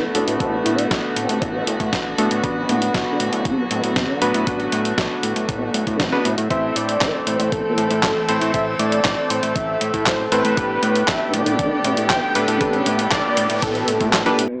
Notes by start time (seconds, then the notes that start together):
Already playing: D3 A3 B3 D4 F#4 A4
0.15 A2 B3 D4 F#4 A4, closed hi-hat
0.27 A2, closed hi-hat
0.40 A1 B3 D4 F#4 A4, kick, closed hi-hat
0.65 A2, closed hi-hat
0.79 closed hi-hat
0.91 A1, kick, snare, closed hi-hat
1.16 A2, closed hi-hat
1.29 A2, closed hi-hat
1.42 A1, kick, closed hi-hat
1.67 A2, closed hi-hat
1.80 A2, kick, closed hi-hat
1.93 A1, kick, snare, closed hi-hat
2.18 A2 B3 D4 F#4 A4, closed hi-hat
2.31 A2, closed hi-hat
2.44 A1 F#3 B3 D4 F#4 B4, kick, closed hi-hat
2.69 A2, closed hi-hat
2.82 closed hi-hat
2.94 A1, kick, snare, closed hi-hat
3.20 A2, closed hi-hat
3.33 A2, closed hi-hat
3.45 A1, kick, closed hi-hat
3.71 A2, closed hi-hat
3.84 A2, closed hi-hat
3.96 A1, kick, snare, closed hi-hat
4.22 A2 B3 D4 F#4 B4, closed hi-hat
4.34 A2, closed hi-hat
4.47 A1 A3 B3 D4 F#4 B4, kick, closed hi-hat
4.60 closed hi-hat
4.72 A2, closed hi-hat
4.85 closed hi-hat
4.98 A1, kick, snare, closed hi-hat
5.23 A2, closed hi-hat
5.36 A2, closed hi-hat
5.49 A1, kick, closed hi-hat
5.74 A2, closed hi-hat
5.87 A2, kick, closed hi-hat
6.00 A1, kick, snare, closed hi-hat
6.12 B3 D4 F#4 B4, snare
6.25 A2, closed hi-hat
6.38 A2, closed hi-hat
6.50 A1 E3 C4 E4 A4 C5 E5, kick, closed hi-hat
6.76 A2 D5, closed hi-hat
6.89 closed hi-hat
7.01 A1, kick, snare, clap, closed hi-hat
7.27 A2 C5, closed hi-hat
7.40 A2, closed hi-hat
7.52 A1 A4, kick, closed hi-hat
7.78 A2, closed hi-hat
7.91 A2, closed hi-hat
8.03 A1 A4, kick, snare, clap, closed hi-hat
8.29 A2 C4 E4 A4 C5, closed hi-hat
8.41 A2, closed hi-hat
8.54 A1 C4 E4 A4 C5 E5, kick, closed hi-hat
8.79 A2 D5, closed hi-hat
8.92 closed hi-hat
9.05 A1, kick, snare, clap, closed hi-hat
9.30 A2 C5, closed hi-hat
9.43 A2, closed hi-hat
9.56 A1 E5, kick, closed hi-hat
9.81 A2, closed hi-hat
9.94 A2, kick, closed hi-hat
10.06 A1 C5, kick, snare, clap, closed hi-hat
10.32 A2 C4 E4 A4 B4 C5, closed hi-hat
10.45 A2, closed hi-hat
10.57 A1 D3 B3 D4 G4 A4 B4, kick, closed hi-hat
10.83 A2, closed hi-hat
10.96 closed hi-hat
11.08 A1 E5, kick, snare, clap, closed hi-hat
11.34 A2 D5, closed hi-hat
11.46 A2, closed hi-hat
11.59 A1, kick, closed hi-hat
11.84 A2, closed hi-hat
11.97 A2, closed hi-hat
12.10 A1 G5, kick, snare, clap, closed hi-hat
12.35 A2 D4 G4 A4 B4, closed hi-hat
12.48 A2, closed hi-hat
12.61 A1 D4 G4 A4 B4, kick, closed hi-hat, noise sweep
12.73 closed hi-hat
12.86 A2, closed hi-hat
12.99 closed hi-hat
13.11 A1 D5, kick, snare, clap, closed hi-hat
13.37 A2, closed hi-hat
13.50 A2, closed hi-hat
13.62 A1 A4, kick, closed hi-hat
13.75 closed hi-hat
13.88 A2, closed hi-hat
14.00 A2, kick, closed hi-hat
14.13 A1, snare, clap, closed hi-hat
14.26 D4 G4 A4 B4, snare, closed hi-hat
14.39 A2, closed hi-hat